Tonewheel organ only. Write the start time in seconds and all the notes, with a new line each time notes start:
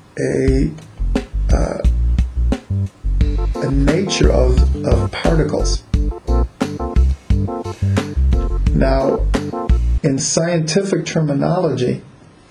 3.21 G2 D3
3.38 F4 A4
3.55 A#3 C4 F4 A4
3.89 G2 D3
4.06 A#3 C4 F4 A4
4.23 F4 A4
4.58 F4 A4
4.74 G2 D3
4.91 A#3 C4 F4 A4
5.25 F4 A4
5.42 G2 D3
5.60 F4 A4
5.94 G2 D3
6.11 F4 A4
6.28 A#3 C4 F4 A4
6.63 G2 D3
6.79 A#3 C4 F4 A4
6.96 F4 A4
7.30 G2 D3
7.47 A#3 C4 F4 A4
7.65 F4 A4
7.99 G2 D3
8.32 A#3 C4 F4 A4
8.50 F4 A4
8.67 G2 D3
8.84 F4 A4
9.01 A#3 C4 F4 A4
9.35 G2 D3
9.52 A#3 C4 F4 A4
9.70 F4 A4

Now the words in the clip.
a uh, a nature of, of particles. Now, in scientific terminology,